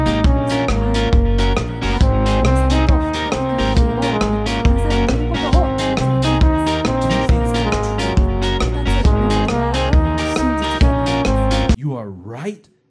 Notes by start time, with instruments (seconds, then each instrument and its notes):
Already playing: trombone D#4
0.06 upright bass G#1, clean electric guitar A#3 D#4 G4, closed hi-hat
0.24 upright bass A#1, trombone C#4, kick
0.49 clean electric guitar C#4 F4 A#4, closed hi-hat
0.68 upright bass G#1, trombone A#3, cross-stick
0.94 clean electric guitar C#4 F4 A#4, closed hi-hat
1.13 upright bass F#1, kick
1.38 clean electric guitar C#4 F#4 A#4, closed hi-hat
1.57 upright bass A#1, cross-stick
1.82 upright bass F#1, clean electric guitar C#4 F#4 A#4, open hi-hat
2.01 upright bass G#1, trombone C4, kick, hi-hat pedal
2.26 clean electric guitar C4 D#4 G#4, closed hi-hat
2.45 upright bass C2, trombone C4, cross-stick
2.70 clean electric guitar C4 D#4 G#4, trombone D#4, closed hi-hat
2.89 upright bass D#2, trombone D#4, kick
3.13 clean electric guitar D#4 G4 A#4, closed hi-hat
3.32 upright bass C2, trombone C4, cross-stick
3.58 upright bass G#1, clean electric guitar D#4 G4 A#4, open hi-hat
3.75 upright bass A#1, trombone A#3, kick, hi-hat pedal
4.02 clean electric guitar C#4 F4 A#4, closed hi-hat
4.12 trombone G#3
4.21 upright bass G#1, cross-stick
4.46 trombone A#3, clean electric guitar C#4 F4 A#4, closed hi-hat
4.65 upright bass F#1, kick
4.90 clean electric guitar C#4 F#4 A#4, closed hi-hat
5.09 upright bass A#1, cross-stick
5.34 upright bass F#1, clean electric guitar C#4 F#4 A#4, open hi-hat
5.52 upright bass G#1, trombone C4, kick, hi-hat pedal
5.78 clean electric guitar C4 D#4 G#4, closed hi-hat
5.97 upright bass C2, trombone C4, cross-stick
6.22 clean electric guitar C4 D#4 G#4, trombone D#4, closed hi-hat
6.41 upright bass D#2, trombone D#4, kick
6.66 clean electric guitar D#4 G4 A#4, closed hi-hat
6.85 upright bass A#1, trombone C4, muted clean electric guitar stroke, cross-stick
7.10 clean electric guitar D#4 G4 A#4, closed hi-hat
7.29 upright bass A#1, trombone A#3, kick
7.54 clean electric guitar C#4 F4 A#4, closed hi-hat
7.64 trombone G#3
7.72 upright bass G#1, cross-stick
7.98 trombone F#3, clean electric guitar C#4 F4 A#4, closed hi-hat
8.17 upright bass F#1, kick
8.42 clean electric guitar C#4 F#4 A#4, closed hi-hat
8.60 upright bass A#1, cross-stick
8.86 upright bass F#1, clean electric guitar C#4 F#4 A#4, open hi-hat
9.04 upright bass G#1, trombone G#3, kick, hi-hat pedal
9.30 clean electric guitar C4 D#4 G#4, closed hi-hat
9.48 upright bass C2, trombone A#3, cross-stick
9.74 clean electric guitar C4 D#4 G#4, trombone C4, closed hi-hat
9.93 upright bass D#2, trombone D#4, kick
10.18 clean electric guitar D#4 G4 A#4, closed hi-hat
10.36 upright bass C#2, trombone D#4, cross-stick
10.62 clean electric guitar D#4 G4 A#4, open hi-hat
10.81 upright bass A#1, trombone C#4, kick, hi-hat pedal
11.06 clean electric guitar C#4 F4 A#4, closed hi-hat
11.25 upright bass G#1, trombone C4, cross-stick
11.51 clean electric guitar C#4 F4 A#4, closed hi-hat
11.69 upright bass F#1, trombone A#3, kick, snare